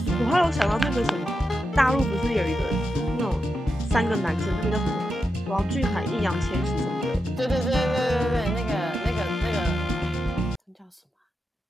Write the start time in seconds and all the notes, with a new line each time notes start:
0.07 D#2 D3 F3 A#3 D4 F4 G4, kick, snare, ride bell, low conga, claves, shekere
0.20 A#3 D4 G4
0.31 C3 D3 F3 A#3 D4 G4, snare, ride bell, high conga, shekere
0.44 D#2, snare, ride bell, claves, shekere
0.55 D3 F3 A#3 D4, ride bell, shekere
0.68 D#3 A#3 D4 G4, kick, snare
0.79 A#1 F3 A#3 D4 G4, ride bell, high conga, low conga, claves, shekere
0.86 F3 F4
0.92 ride bell, shekere
1.02 D#3 F3 A#3 D4, ride bell, shekere
1.16 F3 A#3 D4 G4
1.26 F3 G3 A#3 D4 G4, snare, ride bell, high conga, claves
1.40 D#2, kick, snare, ride bell, shekere
1.48 F3 G#3 G#4, ride bell, claves
1.52 A#3 D#4, shekere
1.63 F3 A#3 D4 G4
1.74 D#2 F3 A#3 D4 G4 A#4, kick, ride bell, shekere
1.87 D3, ride bell, high conga, shekere
1.99 D#2 F3 A#3 D4, kick, ride bell, low conga, claves, shekere
2.12 A#3 D4 G4, snare
2.23 D#3 F3 A#3 D4 G4, kick, snare, ride bell, high conga, shekere
2.36 D#2 F3, snare, claves, shekere
2.47 D#3 F3 A#3 D4, ride bell, shekere
2.60 D4 G4, kick, snare
2.71 A#1 D3 F3 A#3 D4 G4, open hi-hat, high conga, low conga, claves, shekere
2.84 shekere
2.94 D3 D#3 F3 A#3 F4, ride bell, high conga, shekere
3.08 D#3 A#3 D4 G4, kick
3.19 C3 F3 A#3 D4 G4, snare, ride bell, high conga, claves
3.31 D#2, kick, snare, ride bell, shekere
3.43 D3 F3 A#3 D4, ride bell, claves, shekere
3.55 C3 A#3 D4 G4
3.67 C2 D#3 F3 A#3 D4 G4, kick, snare, open hi-hat, shekere
3.79 high conga, shekere
3.90 F2 D3 F3 G#3 A#3 C4 D#4 G#4, kick, ride bell, low conga, claves, shekere
4.03 D#4 G#4
4.15 C3 F3 C4 D#4 F4 G#4, snare, ride bell, high conga, shekere
4.27 F2, snare, ride bell, claves, shekere
4.38 D3 F3 A#3 D4 F4, ride bell, shekere
4.51 D#3 D#4 G#4, kick
4.62 C2 C4 D#4 G#4, ride bell, high conga, low conga, claves, shekere
4.71 G#3 G#4, ride bell, shekere
4.75 low conga
4.85 D#3 F3 A#3 D4, ride bell, high conga, shekere
4.99 F3 D#4 G#4, snare
5.10 A#3 C4 D#4 G#4 A#4, ride bell, high conga, claves
5.22 F2, kick, snare, ride bell, shekere
5.34 F3 A#3 F4, ride bell, claves, shekere
5.47 F3 D#4 G#4
5.58 F2 C4 D#4 G#4, kick, snare, ride bell, shekere
5.70 D3, ride bell, high conga, shekere
5.81 F2 F3 G#3 A#3 D#4 G#4, kick, ride bell, low conga, claves, shekere
5.86 G#4
5.94 D#4 G#4
6.05 D#3 F3 C4 D#4 F4 G#4, ride bell, high conga, shekere
6.18 F2 F3, snare, claves, shekere
6.30 D#3 F3 A#3 D#4 F4, ride bell, shekere
6.42 D#4 G#4, kick, snare
6.54 C2 C3 C4 D#4 G#4, snare, ride bell, high conga, low conga, claves, shekere
6.60 G#3 G#4
6.66 low conga, shekere
6.77 C3 F3 A#3 D#4, ride bell, high conga, shekere
6.90 D#3 D#4 G#4
7.01 C3 A#3 C4 D#4 G#4 A#4, ride bell, high conga, claves
7.13 F2, kick, snare, ride bell, shekere
7.25 D3 F3 A#3 D#4, ride bell, claves, shekere
7.37 C3 D#4 G#4
7.49 F2 D#3 C4 D#4 G#4, kick, ride bell, high conga, shekere
7.61 high conga, shekere
7.72 D#2 D3 F3 A#3 D4 G4, kick, snare, ride bell, low conga, claves, shekere
7.76 D4
7.86 A#3 D4 G4
7.96 A#2 C3 F3 A#3 D4 G4, snare, ride bell, high conga, shekere
8.09 D#2, ride bell, high conga, claves, shekere
8.20 D3 F3 A#3 F4, ride bell, shekere
8.34 A#2 D#3 A#3 D4 G4, kick, snare
8.45 A#1 F3 A#3 D4 F4 G4, ride bell, high conga, low conga, claves, shekere
8.49 F4
8.57 snare, ride bell, low conga, shekere
8.68 D#3 F3 A#3 C4, ride bell, high conga, shekere
8.81 F3 A#3 D4 G4
8.93 F3 A#3 D4 G4, snare, ride bell, high conga, claves
9.05 D#2, kick, snare, ride bell, shekere
9.16 F3 A#3 D4, ride bell, claves, shekere
9.30 F3 A#3 D4
9.40 D#2 F3 A#3 D4 G4, kick, ride bell, shekere
9.53 D3, ride bell, high conga, shekere
9.63 D#2 F3 A#3 D4, kick, ride bell, low conga, claves, shekere
9.77 D4 G4, snare
9.89 D#3 F3 A#3 D4 G4, kick, snare, ride bell, high conga, shekere
10.02 D#2 F3, snare, claves, shekere
10.13 F3 A#3 C4, ride bell, shekere
10.26 A#3 D4 G4, kick, snare
10.37 A#1 D3 F3 A#3 D4 G4, open hi-hat, high conga, low conga, claves, shekere
10.51 shekere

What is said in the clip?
我还有想到那个什么，大陆不是有一个就是那种三个男生，那个叫什么王俊凯、易烊千玺什么的？对对对对对对，那个那个那个，哎，他们叫什么？